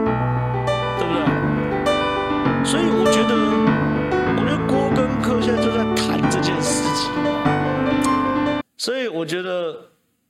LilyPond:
<<
  \new Staff \with { instrumentName = "Grand piano" } { \time 2/4 \key d \major \tempo 4 = 99 << { r4 d''8 r8 | r4 d''8 r8 | r4 d''8 r8 | r8. fis'16 r8. g'16 |
r4 d''8 r8 | \key g \major r4 b''8 r8 | r4 c'''8 r8 | } \\ { r2 | r2 | r2 | r2 |
r2 | \tuplet 3/2 { g''8 b'8 d''8~ d''8 b'8 d''8 } | \tuplet 3/2 { fis''8 c''8 d''8~ d''8 c''8 d''8 } | } >> }
  \new Staff \with { instrumentName = "Grand piano" } { \time 2/4 \key d \major b,,16 b,16 b16 g'8 b'16 g'16 d'16 | g,,16 d,16 b16 g'8 b'16 g'16 d'16 | fis,,16 fis,16 a16 a'8 a'16 d'16 a16 | g,,16 d,16 b8 a,,16 e,16 a8 |
d,16 a,16 a16 fis'8 a'16 fis'16 d'16 | \key g \major g,,16 d'16 b16 d'8 r16 d'8 | g,,16 d'16 c'16 d'8 r16 d'8 | }
>>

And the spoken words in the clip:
对不对？所以我觉得，我觉得郭跟柯现在就在谈这件事情嘛。所以我觉得，